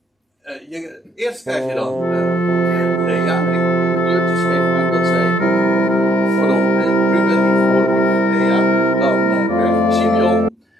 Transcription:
1.47 2.36 C3 soft
1.97 2.94 F3 soft
1.97 2.94 F4 soft
1.97 2.94 A4 soft
2.48 3.34 C3 soft
2.96 3.92 F3 soft
2.96 3.93 F4 soft
2.96 3.93 A4 soft
3.47 4.32 C3 soft
3.94 4.90 F3 soft
3.94 4.89 F4 soft
3.94 4.90 A4 soft
4.44 5.29 C3 soft
4.91 5.39 F3 soft
4.91 5.39 F4 soft
4.91 5.38 A4 soft
5.39 6.26 C3 soft
5.39 5.87 G3 soft
5.39 5.87 E4 soft
5.39 5.87 A#4 soft
5.88 6.83 G3 soft
5.88 6.82 E4 soft
5.88 6.83 A#4 soft
6.38 7.24 C3 soft
6.84 7.85 G3 soft
6.84 7.85 E4 soft
6.84 7.86 A#4 soft
7.36 8.28 C3 soft
7.86 8.77 G3 soft
7.86 8.93 E4 soft
7.86 8.93 A#4 soft
8.40 9.38 C3 soft
8.94 9.48 G3 soft
8.94 9.48 E4 soft
8.94 9.48 A#4 soft
9.48 10.49 F2 soft
9.48 10.49 A3 soft
9.48 10.07 F4 soft
9.48 10.49 D5 soft
9.48 10.49 F5 soft
10.05 10.49 A4 soft

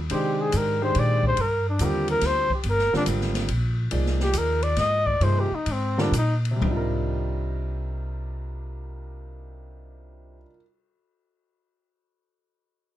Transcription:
0.10 0.51 C3 medium
0.10 0.75 D#3 medium
0.10 0.75 G#3 medium
0.10 0.76 D4 medium
0.10 0.76 G4 medium
0.10 0.76 C5 medium
0.10 ride medium
0.14 0.43 G4 medium
0.41 0.59 G#4 medium
0.52 0.94 G#2 medium
0.52 hi-hat pedal medium
0.52 ride medium
0.57 0.83 A#4 medium
0.81 1.34 D#3 medium
0.81 1.35 G#3 medium
0.81 1.34 D4 medium
0.81 1.35 G4 medium
0.81 1.35 C5 medium
0.81 1.01 C5 medium
0.95 1.36 A#2 medium
0.95 ride medium
0.99 1.25 D5 medium
1.23 1.43 C5 medium
1.23 kick medium
1.37 1.78 G2 medium
1.37 ride medium
1.41 1.67 A#4 medium
1.70 1.86 D4 medium
1.79 2.20 D#2 medium
1.79 2.45 D3 medium
1.79 2.45 G3 soft
1.79 2.45 C4 soft
1.79 2.45 F4 soft
1.79 2.45 A#4 medium
1.79 hi-hat pedal soft
1.79 ride medium
1.85 2.10 G4 medium
2.08 2.28 A#4 medium
2.08 ride soft
2.21 2.48 D2 medium
2.21 snare soft
2.21 ride medium
2.26 2.52 C5 medium
2.50 muted upright bass stroke soft
2.50 kick soft
2.55 2.71 G4 soft
2.63 2.90 G1 medium
2.63 ride medium
2.69 2.95 A#4 medium
2.78 snare soft
2.93 3.46 D3 medium
2.93 3.46 G3 medium
2.93 3.47 C4 medium
2.93 3.04 D4 medium
2.93 3.47 F4 medium
2.93 3.47 A#4 medium
2.93 muted upright bass stroke soft
2.93 snare soft
3.06 3.47 G#1 medium
3.06 hi-hat pedal soft
3.06 ride medium
3.21 snare soft
3.34 snare soft
3.34 ride soft
3.48 3.90 A#1 medium
3.48 ride medium
3.91 4.33 C2 medium
3.91 5.12 F3 soft
3.91 5.12 A#3 soft
3.91 5.12 D#4 soft
3.91 5.12 G#4 soft
3.91 5.12 D5 soft
3.91 ride medium
4.06 snare soft
4.20 4.39 G4 medium
4.20 snare soft
4.33 4.75 D#2 medium
4.33 hi-hat pedal soft
4.33 ride medium
4.38 4.65 A#4 medium
4.62 4.80 D5 medium
4.62 ride soft
4.76 5.19 G#2 medium
4.76 5.08 D#5 loud
4.76 snare soft
4.76 ride soft
5.06 5.25 D5 medium
5.06 kick soft
5.20 5.49 G2 medium
5.20 5.48 C3 soft
5.20 5.48 F3 soft
5.20 5.48 A#3 soft
5.20 5.48 D#4 soft
5.20 5.48 G#4 medium
5.20 5.41 C5 medium
5.20 ride soft
5.40 5.56 G4 medium
5.51 5.73 D#4 medium
5.51 muted upright bass stroke soft
5.66 6.11 G#2 medium
5.66 ride medium
5.72 6.02 C4 medium
5.98 6.11 D3 medium
5.98 6.12 G3 medium
5.98 6.12 C4 medium
5.98 6.15 D4 medium
5.98 6.12 F4 medium
5.98 6.12 A#4 medium
5.98 snare soft
6.12 6.60 A#2 medium
6.12 hi-hat pedal medium
6.12 ride medium
6.17 6.36 D#4 medium
6.45 ride soft
6.51 10.36 C3 medium
6.56 10.41 G3 medium
6.61 10.43 C2 medium
6.61 10.46 D4 medium
6.61 kick medium
6.61 floor tom medium
6.66 10.51 D#4 soft
6.71 10.56 F4 medium
6.77 10.61 A#4 medium

